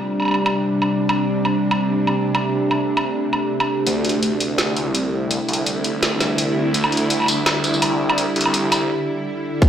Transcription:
0.00 3.83 C3 medium
0.00 0.97 G3 medium
0.00 3.83 D4 medium
0.20 low woodblock soft
0.22 low woodblock soft
0.25 low woodblock soft
0.28 low woodblock soft
0.31 low woodblock soft
0.34 low woodblock soft
0.46 low woodblock medium
0.82 low woodblock soft
1.00 3.84 A3 medium
1.09 low woodblock medium
1.45 low woodblock soft
1.71 low woodblock medium
2.07 low woodblock medium
2.35 low woodblock medium
2.71 low woodblock medium
2.97 low woodblock medium
3.33 low woodblock medium
3.60 low woodblock medium
3.86 4.87 D2 medium
3.86 9.57 D3 medium
3.86 6.71 A3 medium
3.86 9.57 E4 medium
3.86 closed hi-hat medium
4.05 closed hi-hat soft
4.09 closed hi-hat medium
4.23 closed hi-hat medium
4.40 closed hi-hat medium
4.58 snare loud
4.58 closed hi-hat medium
4.77 closed hi-hat medium
4.86 5.39 C2 loud
4.95 closed hi-hat medium
5.31 closed hi-hat medium
5.48 6.73 C2 medium
5.48 closed hi-hat soft
5.53 closed hi-hat medium
5.66 closed hi-hat medium
5.84 closed hi-hat medium
6.03 snare loud
6.03 closed hi-hat medium
6.20 snare medium
6.20 closed hi-hat medium
6.38 closed hi-hat medium
6.74 7.75 D2 loud
6.74 9.59 G3 medium
6.74 closed hi-hat medium
6.84 low woodblock medium
6.92 closed hi-hat soft
6.97 closed hi-hat medium
7.10 closed hi-hat medium
7.20 low woodblock soft
7.22 low woodblock soft
7.24 low woodblock soft
7.26 closed hi-hat medium
7.26 tambourine medium
7.26 low woodblock soft
7.46 snare loud
7.46 closed hi-hat medium
7.46 low woodblock medium
7.64 closed hi-hat medium
7.64 tambourine soft
7.74 8.26 C2 loud
7.74 tambourine soft
7.82 closed hi-hat medium
7.82 low woodblock medium
8.09 low woodblock medium
8.18 closed hi-hat medium
8.36 8.90 C2 medium
8.36 closed hi-hat soft
8.41 closed hi-hat medium
8.46 low woodblock soft
8.54 closed hi-hat medium
8.72 closed hi-hat medium
8.72 tambourine medium
8.72 low woodblock medium
9.62 9.69 D2 loud
9.62 kick loud
9.62 closed hi-hat medium

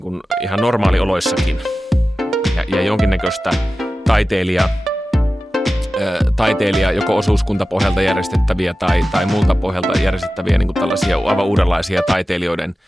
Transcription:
0.31 0.59 F5 loud
0.58 1.28 D5 medium
0.85 1.05 C4 medium
0.85 1.05 D4 medium
0.85 1.06 F4 medium
0.85 1.06 A4 medium
0.85 kick loud
1.26 1.73 C4 medium
1.26 1.73 D4 medium
1.26 1.73 F4 medium
1.26 1.73 A4 medium
1.26 1.64 C5 medium
1.38 kick loud
1.38 snare medium
1.38 clap loud
1.65 2.29 C5 loud
1.92 kick loud
2.19 2.60 C4 medium
2.19 2.60 D4 medium
2.19 2.60 F4 medium
2.19 2.60 A4 medium
2.33 2.74 A#4 medium
2.45 kick loud
2.45 snare medium
2.45 clap loud
2.72 3.37 C4 medium
2.72 3.37 E4 medium
2.72 3.37 G4 medium
2.72 3.38 A#4 medium
2.72 2.97 C5 medium
2.99 3.20 E5 medium
2.99 kick loud
3.19 3.26 F5 medium
3.26 4.29 E5 medium
3.52 3.67 C4 medium
3.52 3.67 E4 medium
3.52 3.67 G4 medium
3.52 3.67 A#4 medium
3.52 kick loud
3.52 snare medium
3.52 clap loud
3.79 4.33 C4 medium
3.79 4.33 E4 medium
3.79 4.34 G4 medium
3.79 4.34 A#4 medium
4.06 kick loud
4.60 4.72 E5 medium
4.60 kick loud
4.60 snare medium
4.60 clap loud
4.87 5.56 D5 medium
5.13 5.34 C4 medium
5.13 5.34 D4 medium
5.13 5.34 F4 medium
5.13 5.34 A4 medium
5.13 kick loud
5.54 6.01 C4 medium
5.54 6.01 D4 medium
5.54 6.01 F4 medium
5.54 6.01 A4 medium
5.54 5.93 C5 medium
5.66 kick loud
5.66 snare medium
5.66 clap loud
5.94 6.44 C5 medium
6.21 kick loud
6.47 6.88 C4 medium
6.47 6.89 D4 medium
6.47 6.89 F4 medium
6.47 6.89 A4 medium
6.47 6.75 D5 medium
6.74 6.99 E5 medium
6.74 kick loud
6.74 snare medium
6.74 clap loud
7.01 7.66 C4 medium
7.01 7.66 F4 medium
7.01 7.66 A4 medium
7.01 7.77 F5 loud
7.28 kick medium
7.81 7.96 C4 medium
7.81 7.96 E4 medium
7.81 7.96 F4 medium
7.81 7.96 G4 medium
7.81 8.06 G5 loud
7.81 kick loud
7.81 snare medium
7.81 clap loud
8.08 8.62 C4 medium
8.08 8.62 E4 medium
8.08 8.62 F4 medium
8.08 8.62 A4 medium
8.08 8.58 A5 loud
8.35 kick loud
8.88 9.14 A5 loud
8.88 kick loud
8.88 snare soft
9.03 snare medium
9.15 9.85 F5 loud
9.15 snare medium
9.29 snare medium
9.42 9.63 C4 medium
9.42 9.63 D4 medium
9.42 9.63 F4 medium
9.42 9.63 A4 medium
9.42 kick loud
9.83 10.30 C4 medium
9.83 10.30 D4 medium
9.83 10.30 F4 medium
9.83 10.30 A4 medium
9.83 10.21 E5 loud
9.95 kick loud
9.95 snare medium
9.95 clap loud
10.23 10.92 E5 loud
10.49 kick loud
10.76 11.17 C4 medium
10.76 11.17 D4 medium
10.76 11.17 F4 medium
10.76 11.17 C5 medium
10.90 11.03 D5 medium
11.03 11.28 F5 loud
11.03 kick loud
11.03 snare medium
11.03 clap loud
11.29 11.94 C4 medium
11.29 11.94 E4 medium
11.29 11.95 G4 medium
11.29 11.95 A#4 medium
11.29 11.93 E5 medium
11.56 kick loud
11.97 12.13 D5 medium
12.09 12.13 C4 medium
12.09 12.13 E4 medium
12.09 12.13 G4 medium
12.09 12.13 A#4 medium
12.09 kick loud
12.09 snare medium
12.09 clap loud

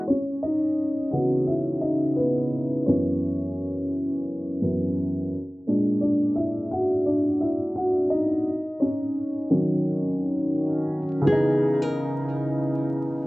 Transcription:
0.00 0.11 E3 medium
0.00 0.10 G#3 medium
0.00 0.11 B3 medium
0.00 0.10 F#4 medium
0.00 0.11 D#5 medium
0.08 0.42 C#4 medium
0.08 0.41 C#5 medium
0.43 1.10 D#4 medium
0.43 1.09 D#5 medium
1.11 2.84 C#3 medium
1.11 2.84 E3 soft
1.11 2.18 B3 medium
1.11 1.46 F#4 medium
1.11 1.48 F#5 medium
1.47 1.82 E4 medium
1.47 1.84 E5 medium
1.81 2.16 D#4 medium
1.81 2.15 D#5 medium
2.16 2.85 B3 medium
2.16 2.89 B4 medium
2.86 4.60 F#2 soft
2.86 4.61 E3 soft
2.86 4.61 B3 medium
2.86 4.94 C#4 medium
2.86 4.92 C#5 medium
4.62 4.94 F#2 soft
4.62 4.94 E3 soft
4.62 4.94 B3 soft
5.67 6.16 A#2 soft
5.67 6.16 G#3 soft
5.67 6.02 D4 medium
6.01 6.35 D4 medium
6.01 6.37 D5 medium
6.35 6.70 E4 medium
6.35 6.72 E5 medium
6.71 7.05 F#4 medium
6.71 7.04 F#5 medium
7.06 7.40 D4 medium
7.06 7.42 D5 medium
7.41 7.75 E4 medium
7.41 7.74 E5 medium
7.76 8.10 F#4 medium
7.76 8.12 F#5 medium
8.10 8.78 D#4 medium
8.10 8.83 D#5 medium
8.80 9.50 C#4 medium
8.80 10.16 C#5 medium
9.50 11.21 D#3 medium
9.50 11.21 F#3 soft
9.50 11.21 C#4 medium
11.22 13.26 C#3 medium
11.22 13.26 E3 medium
11.27 13.26 B3 soft
11.27 11.82 G#4 medium
11.32 13.26 D#4 medium
11.82 12.82 A#4 medium

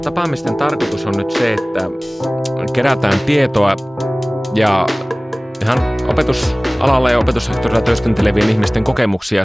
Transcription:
0.00 0.45 E3 loud
0.00 0.46 E4 loud
0.00 0.48 G4 loud
0.00 0.84 B4 loud
0.00 closed hi-hat medium
0.00 impact medium
0.25 closed hi-hat medium
0.45 0.76 E3 loud
0.45 0.77 E4 loud
0.45 0.78 G4 loud
0.45 closed hi-hat medium
0.50 0.79 A4 loud
0.69 closed hi-hat medium
0.79 1.09 E3 medium
0.79 1.10 E4 medium
0.79 1.11 G4 medium
0.79 snare medium
0.84 1.12 B4 medium
0.92 closed hi-hat medium
1.10 1.91 E3 medium
1.10 1.92 E4 medium
1.10 1.93 G4 medium
1.10 closed hi-hat medium
1.16 1.94 B4 loud
1.36 snare loud
1.36 closed hi-hat medium
1.58 cross-stick medium
1.58 closed hi-hat medium
1.80 closed hi-hat medium
2.02 open hi-hat medium
2.21 2.82 C3 loud
2.21 2.83 C4 loud
2.21 2.83 E4 loud
2.21 closed hi-hat medium
2.26 2.84 G4 loud
2.46 closed hi-hat medium
2.68 closed hi-hat medium
2.87 3.67 C3 medium
2.87 3.68 C4 medium
2.87 3.69 E4 medium
2.87 closed hi-hat medium
2.92 3.70 G4 loud
3.12 snare loud
3.12 closed hi-hat medium
3.34 closed hi-hat medium
3.56 closed hi-hat medium
3.78 closed hi-hat medium
3.97 4.29 C3 loud
3.97 4.30 C4 loud
3.97 4.31 E4 loud
3.97 closed hi-hat medium
4.03 4.32 F#4 loud
4.22 closed hi-hat medium
4.31 4.62 C3 medium
4.31 4.63 C4 medium
4.31 4.64 E4 medium
4.37 4.65 F#4 medium
4.45 closed hi-hat medium
4.64 5.44 C3 medium
4.64 5.45 C4 medium
4.64 5.46 E4 medium
4.64 closed hi-hat medium
4.70 5.47 F#4 loud
4.89 snare loud
4.89 closed hi-hat medium
5.11 cross-stick loud
5.11 closed hi-hat medium
5.33 cross-stick medium
5.33 closed hi-hat medium
5.55 closed hi-hat medium
5.55 open hi-hat medium
5.61 closed hi-hat medium
5.67 closed hi-hat medium
5.72 6.35 B2 loud
5.72 closed hi-hat medium
5.76 6.09 B1 loud
5.76 6.36 B3 loud
5.76 6.37 D#4 loud
5.76 6.38 F#4 loud
5.76 kick loud
5.76 closed hi-hat medium
5.99 closed hi-hat medium
6.11 6.42 B1 loud
6.11 kick medium
6.21 closed hi-hat medium
6.40 6.78 B1 loud
6.40 7.20 B2 medium
6.40 7.21 B3 medium
6.40 7.22 D#4 medium
6.40 kick loud
6.40 closed hi-hat medium
6.45 7.23 A4 medium
6.65 snare loud
6.65 closed hi-hat medium
6.77 6.87 F#2 loud
6.87 7.20 B1 loud
6.87 kick loud
6.87 closed hi-hat medium
7.09 closed hi-hat medium
7.21 7.84 B1 loud
7.21 kick medium
7.31 closed hi-hat medium
7.50 7.82 B2 loud
7.50 7.83 B3 loud
7.50 7.83 D#4 loud
7.50 closed hi-hat medium
7.56 7.84 A4 loud
7.75 closed hi-hat medium
7.84 8.18 B1 loud
7.84 8.15 B2 medium
7.84 8.16 B3 medium
7.84 8.17 D#4 medium
7.84 kick loud
7.84 snare medium
7.90 8.18 F#4 medium
7.98 closed hi-hat medium
8.17 8.41 B1 loud
8.17 8.96 B2 medium
8.17 8.96 B3 medium
8.17 8.96 D#4 medium
8.17 kick loud
8.17 closed hi-hat medium
8.22 8.96 F#4 medium
8.42 snare loud
8.42 closed hi-hat medium
8.64 8.96 B1 loud
8.64 8.84 B4 medium
8.64 kick loud
8.64 cross-stick loud
8.64 closed hi-hat medium
8.85 8.96 D#5 medium
8.85 closed hi-hat medium

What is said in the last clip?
tapaamisten tarkoitus on nyt se, että kerätään tietoa ja ihan opetusalalla ja opetussektorilla työskentelevien ihmisten kokemuksia